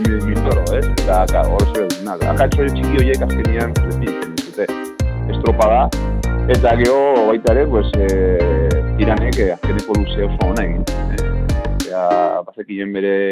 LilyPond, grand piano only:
\new Staff \with { instrumentName = "Grand piano" } { \time 4/4 \key bes \mixolydian \tempo 4 = 97 r8 <bes ees' g'>16 r8. <bes ees' g'>16 r8. <bes ees' bes'>16 r8. <bes ees' g'>16 r16 | r8 <c' ees' g'>16 r8. <c' ees' f'>16 r8. <c' ees' g'>16 r8. <c' ees' g'>16 r16 | r8 <d' bes'>16 <c' d' aes'>16 r8 <c' d' bes'>16 r8. <c' d' c''>16 r8. <c' d' f'>16 r16 | r8 <d' c''>16 <c' d' aes'>16 r8 <c' d' bes'>16 r8. <c' d' aes'>16 r8. <c' d' bes'>16 r16 |
r8 <f' aes'>16 <ees' f' bes'>16 r8 <ees' f' aes'>16 r8. <ees' f' aes'>16 r8. <ees' f' g'>16 r16 | }